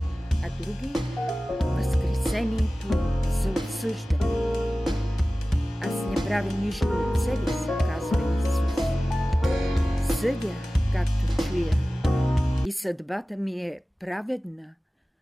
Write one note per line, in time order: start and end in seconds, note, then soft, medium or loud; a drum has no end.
0.00 0.27 A#1 medium
0.00 1.56 A#3 medium
0.00 1.56 C#4 medium
0.00 0.91 F4 medium
0.00 0.91 F#4 medium
0.00 0.92 C#5 medium
0.31 0.82 F1 medium
0.31 kick medium
0.31 ride medium
0.63 ride medium
0.83 muted upright bass stroke soft
0.83 ride soft
0.95 1.47 B1 medium
0.95 snare loud
0.95 hi-hat pedal medium
0.95 ride medium
1.17 1.28 A#4 soft
1.17 1.27 F#5 medium
1.28 1.49 G#4 medium
1.28 1.48 F5 medium
1.28 ride soft
1.49 1.81 F4 soft
1.49 1.80 C#5 medium
1.49 muted upright bass stroke soft
1.59 2.23 C2 medium
1.59 2.88 A#3 medium
1.59 2.88 C4 medium
1.59 2.88 D#4 medium
1.59 2.89 F#4 medium
1.59 2.89 C5 medium
1.59 kick medium
1.59 ride medium
1.93 kick medium
1.93 ride medium
2.14 ride soft
2.25 2.88 A#1 medium
2.25 snare medium
2.25 hi-hat pedal soft
2.25 ride medium
2.58 kick medium
2.58 ride medium
2.81 ride soft
2.89 3.43 F1 medium
2.89 4.18 A3 medium
2.89 4.18 C#4 medium
2.89 4.19 D#4 medium
2.89 4.19 F4 medium
2.89 4.19 C5 medium
2.89 kick medium
2.89 ride medium
3.23 ride medium
3.46 muted upright bass stroke soft
3.56 4.08 A1 medium
3.56 snare loud
3.56 hi-hat pedal medium
3.56 ride medium
3.89 ride soft
4.10 muted upright bass stroke soft
4.10 kick medium
4.20 4.84 A#1 medium
4.20 5.81 G#3 medium
4.20 5.81 A#3 medium
4.20 5.81 C#4 medium
4.20 5.81 F4 medium
4.20 5.82 A#4 medium
4.20 kick loud
4.20 ride medium
4.54 ride medium
4.86 5.49 G#1 medium
4.86 snare loud
4.86 hi-hat pedal medium
4.86 ride medium
5.18 kick medium
5.18 ride medium
5.41 ride soft
5.52 6.04 A#1 medium
5.52 kick medium
5.52 ride medium
5.83 6.79 G#3 medium
5.83 6.82 A#3 soft
5.83 6.82 C#4 medium
5.83 6.82 F4 soft
5.83 6.82 G#4 medium
5.83 ride medium
6.07 muted upright bass stroke soft
6.16 6.69 G#1 medium
6.16 snare loud
6.16 hi-hat pedal medium
6.16 ride medium
6.50 ride soft
6.71 muted upright bass stroke soft
6.71 ride soft
6.81 7.44 G#1 medium
6.81 8.09 G#3 medium
6.81 8.10 B3 medium
6.81 7.46 D#4 medium
6.81 7.46 F#4 medium
6.81 6.91 G#4 medium
6.81 kick loud
6.81 ride medium
6.90 7.50 A#4 medium
7.15 kick medium
7.15 ride medium
7.36 ride soft
7.47 8.10 A#1 medium
7.47 7.68 D#4 medium
7.47 7.68 B4 medium
7.47 snare medium
7.47 hi-hat pedal soft
7.47 ride medium
7.68 7.80 F4 medium
7.68 7.79 C#5 medium
7.79 8.00 F#4 soft
7.79 8.00 D#5 medium
7.79 kick medium
7.79 ride medium
8.01 8.33 D#4 medium
8.01 8.12 B4 medium
8.11 8.65 C#2 loud
8.11 9.40 A3 medium
8.11 9.40 C#4 medium
8.11 9.41 E4 medium
8.11 9.41 F4 medium
8.11 9.41 B4 medium
8.11 kick medium
8.11 ride medium
8.45 8.75 C#5 medium
8.45 ride medium
8.67 muted upright bass stroke soft
8.67 snare soft
8.77 9.30 F1 medium
8.77 9.08 E5 medium
8.77 snare loud
8.77 hi-hat pedal medium
8.77 ride medium
9.11 9.41 A5 medium
9.11 ride soft
9.33 muted upright bass stroke soft
9.33 kick medium
9.42 10.06 F#1 loud
9.42 11.99 A#3 medium
9.42 12.00 C#4 medium
9.42 12.00 F4 medium
9.42 12.00 F#4 medium
9.42 9.52 C5 medium
9.42 kick loud
9.42 crash medium
9.51 12.04 C#5 medium
9.77 kick medium
9.77 ride medium
9.97 ride soft
10.09 10.71 A#1 medium
10.09 snare loud
10.09 hi-hat pedal soft
10.09 ride medium
10.41 ride medium
10.64 ride soft
10.75 11.37 G#1 medium
10.75 kick medium
10.75 ride medium
11.06 ride medium
11.27 snare soft
11.27 ride soft
11.38 11.71 F#1 medium
11.38 snare loud
11.38 hi-hat pedal medium
11.38 ride medium
11.72 12.03 B1 medium
11.72 kick medium
11.72 ride medium
12.04 12.65 C2 loud
12.04 12.65 A#3 medium
12.04 12.65 C4 medium
12.04 12.65 D#4 medium
12.04 12.65 F#4 medium
12.04 12.65 C5 medium
12.04 kick loud
12.04 ride medium
12.37 kick medium
12.37 ride medium
12.57 ride soft